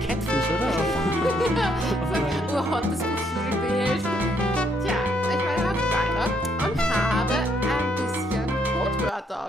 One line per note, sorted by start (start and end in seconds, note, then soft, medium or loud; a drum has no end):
0.00 0.21 E3 medium
0.00 0.21 E4 medium
0.00 0.21 G4 medium
0.09 0.89 A1 medium
0.09 high bongo soft
0.09 low bongo medium
0.09 high conga medium
0.09 low timbale medium
0.09 maracas medium
0.26 0.55 C3 medium
0.26 0.55 C4 medium
0.26 0.81 A4 loud
0.26 0.55 C5 medium
0.26 high bongo soft
0.26 high timbale medium
0.26 maracas soft
0.43 high bongo medium
0.43 high conga soft
0.43 high timbale medium
0.43 claves medium
0.43 maracas medium
0.61 0.75 E3 medium
0.61 0.75 E4 medium
0.61 0.75 A4 medium
0.61 high conga soft
0.61 maracas medium
0.78 0.92 C3 medium
0.78 0.92 C4 medium
0.78 1.16 G4 medium
0.78 0.92 C5 medium
0.78 high bongo medium
0.78 high conga medium
0.78 high timbale medium
0.78 low timbale medium
0.78 maracas medium
0.95 1.43 E2 medium
0.95 1.23 E3 medium
0.95 1.23 E4 medium
0.95 1.23 A4 medium
0.95 high bongo soft
0.95 high conga soft
0.95 maracas soft
1.12 1.50 F#4 medium
1.12 high bongo medium
1.12 high conga soft
1.12 high timbale medium
1.12 claves medium
1.12 maracas medium
1.29 1.57 E3 medium
1.29 1.58 E4 medium
1.29 1.58 A4 medium
1.29 high bongo soft
1.29 high conga soft
1.29 maracas medium
1.46 2.26 B1 medium
1.46 1.82 E4 medium
1.46 high bongo soft
1.46 low bongo medium
1.46 high conga medium
1.46 high timbale medium
1.46 low timbale medium
1.46 claves medium
1.46 maracas medium
1.63 1.78 D#3 medium
1.63 1.78 D#4 medium
1.63 1.78 F#4 medium
1.63 high bongo soft
1.63 high conga medium
1.63 high timbale medium
1.63 maracas soft
1.80 2.09 B2 medium
1.80 2.09 B3 medium
1.80 2.80 D#4 medium
1.80 2.09 B4 medium
1.80 high bongo medium
1.80 high conga soft
1.80 maracas medium
1.98 high conga soft
2.15 2.43 D#3 medium
2.15 2.43 D#4 medium
2.15 2.43 F#4 medium
2.15 high bongo medium
2.15 high conga medium
2.15 high timbale medium
2.15 low timbale medium
2.15 claves medium
2.15 maracas medium
2.32 2.80 F#2 medium
2.32 high bongo medium
2.32 high conga soft
2.32 high timbale medium
2.32 maracas soft
2.48 2.63 D#3 medium
2.48 2.63 D#4 medium
2.48 2.63 F#4 medium
2.48 high bongo medium
2.48 high conga soft
2.48 maracas medium
2.66 2.94 D#3 medium
2.66 2.94 D#4 medium
2.66 2.95 F#4 medium
2.66 high conga soft
2.66 high timbale medium
2.66 claves medium
2.83 3.63 E2 medium
2.83 low bongo medium
2.83 high conga medium
2.83 low timbale medium
2.83 maracas medium
3.00 3.15 E3 medium
3.00 3.15 E4 medium
3.00 3.55 A4 medium
3.00 3.15 E5 medium
3.00 low bongo medium
3.00 high conga soft
3.00 low timbale medium
3.00 maracas soft
3.17 high bongo medium
3.17 high conga soft
3.17 high timbale medium
3.17 claves medium
3.17 maracas medium
3.35 3.49 G3 medium
3.35 3.49 G4 medium
3.35 3.49 B4 medium
3.35 high conga soft
3.51 3.66 E3 medium
3.51 3.66 E4 medium
3.51 3.87 G4 medium
3.51 3.66 E5 medium
3.51 high bongo medium
3.51 high conga medium
3.51 high timbale medium
3.51 low timbale medium
3.51 maracas medium
3.69 4.17 G2 medium
3.69 3.97 G3 medium
3.69 3.97 G4 medium
3.69 3.98 B4 medium
3.69 high bongo soft
3.69 high conga soft
3.69 maracas soft
3.85 3.95 F#4 medium
3.85 high bongo medium
3.85 high conga soft
3.85 low conga medium
3.85 high timbale medium
3.85 claves medium
3.85 maracas medium
4.03 4.31 G3 medium
4.03 4.36 E4 medium
4.03 4.32 G4 medium
4.03 4.32 B4 medium
4.03 high bongo soft
4.03 high conga soft
4.03 maracas medium
4.20 5.00 B1 medium
4.20 high bongo soft
4.20 low bongo medium
4.20 high conga medium
4.20 high timbale medium
4.20 low timbale medium
4.20 claves medium
4.20 maracas medium
4.37 4.52 F#3 medium
4.37 4.52 F#4 medium
4.37 4.54 G4 medium
4.37 4.52 B4 medium
4.37 high bongo soft
4.37 high conga medium
4.37 high timbale medium
4.37 maracas soft
4.54 4.83 D3 medium
4.54 4.83 D4 medium
4.54 4.64 F#4 loud
4.54 4.83 D5 medium
4.54 high bongo medium
4.54 maracas medium
4.72 5.71 B4 medium
4.72 high conga soft
4.88 5.17 F#3 medium
4.88 5.18 F#4 medium
4.88 5.18 B4 medium
4.88 high bongo medium
4.88 high conga medium
4.88 high timbale medium
4.88 low timbale medium
4.88 claves medium
4.88 maracas medium
5.06 5.54 F#2 medium
5.06 high bongo soft
5.06 high conga soft
5.06 high timbale medium
5.06 maracas soft
5.23 5.37 F#3 medium
5.23 5.37 F#4 medium
5.23 5.38 B4 medium
5.23 high bongo medium
5.23 high conga soft
5.23 maracas medium
5.40 5.69 F#3 medium
5.40 5.69 F#4 medium
5.40 5.69 B4 medium
5.40 high bongo soft
5.40 high conga soft
5.40 high timbale medium
5.40 claves medium
5.57 6.37 A1 medium
5.57 high bongo soft
5.57 low bongo medium
5.57 high conga medium
5.57 low timbale medium
5.57 maracas medium
5.74 6.03 C3 medium
5.74 6.03 C4 medium
5.74 6.03 B4 medium
5.74 6.29 B4 loud
5.74 high bongo soft
5.74 high conga soft
5.74 high timbale medium
5.74 maracas soft
5.91 high bongo medium
5.91 high conga soft
5.91 high timbale medium
5.91 claves medium
5.91 maracas medium
6.09 6.23 E3 medium
6.09 6.23 E4 medium
6.09 6.23 A4 medium
6.09 high conga soft
6.26 6.40 C3 medium
6.26 6.40 C4 medium
6.26 6.40 C5 medium
6.26 6.61 C5 medium
6.26 high bongo medium
6.26 high conga medium
6.26 high timbale medium
6.26 low timbale medium
6.26 maracas medium
6.42 6.90 E2 medium
6.42 6.71 E3 medium
6.42 6.71 E4 medium
6.42 6.71 A4 medium
6.42 high bongo soft
6.42 high conga soft
6.42 maracas soft
6.59 6.69 D5 medium
6.59 high bongo medium
6.59 high conga soft
6.59 low conga medium
6.59 high timbale medium
6.59 claves medium
6.59 maracas medium
6.77 7.05 E3 medium
6.77 7.06 E4 medium
6.77 7.06 A4 medium
6.77 7.14 E5 loud
6.77 high bongo soft
6.77 high conga soft
6.94 7.74 B1 medium
6.94 high bongo soft
6.94 low bongo medium
6.94 high conga medium
6.94 high timbale medium
6.94 low timbale medium
6.94 claves medium
6.94 maracas medium
7.11 7.26 D#3 medium
7.11 7.26 D#4 medium
7.11 7.26 F#4 medium
7.11 7.29 C5 medium
7.11 high bongo soft
7.11 high conga medium
7.11 high timbale medium
7.11 maracas soft
7.28 7.57 B2 medium
7.28 7.57 B3 medium
7.28 7.57 B4 medium
7.28 7.37 D#5 loud
7.28 high bongo medium
7.28 maracas medium
7.45 8.18 B4 medium
7.45 high conga soft
7.45 maracas medium
7.62 7.91 D#3 medium
7.62 7.91 D#4 medium
7.62 7.91 F#4 medium
7.62 high bongo medium
7.62 high conga medium
7.62 high timbale medium
7.62 low timbale medium
7.62 claves medium
7.62 maracas medium
7.79 8.28 F#2 medium
7.79 high bongo soft
7.79 high conga soft
7.79 high timbale medium
7.79 maracas soft
7.97 8.11 D#3 medium
7.97 8.11 D#4 medium
7.97 8.12 F#4 medium
7.97 high bongo medium
7.97 high conga soft
7.97 maracas medium
8.14 8.43 D#3 medium
8.14 8.43 D#4 medium
8.14 8.43 F#4 medium
8.14 high bongo soft
8.14 high conga soft
8.14 high timbale medium
8.14 claves medium
8.14 maracas medium
8.31 9.09 C2 medium
8.31 high bongo soft
8.31 low bongo medium
8.31 high conga medium
8.31 low timbale medium
8.31 maracas medium
8.48 8.76 C3 medium
8.48 8.77 C4 medium
8.48 8.77 C5 medium
8.48 9.03 C5 loud
8.48 high bongo soft
8.48 high conga soft
8.48 high timbale medium
8.48 maracas soft
8.65 high bongo medium
8.65 high conga soft
8.65 high timbale medium
8.65 claves medium
8.65 maracas medium
8.82 8.97 E3 medium
8.82 8.97 E4 medium
8.82 8.97 G4 medium
8.82 high conga soft
8.99 9.09 C3 medium
8.99 9.09 C4 medium
8.99 9.09 B4 medium
8.99 9.09 C5 medium
8.99 high bongo medium
8.99 high conga medium
8.99 high timbale medium
8.99 low timbale medium
8.99 maracas medium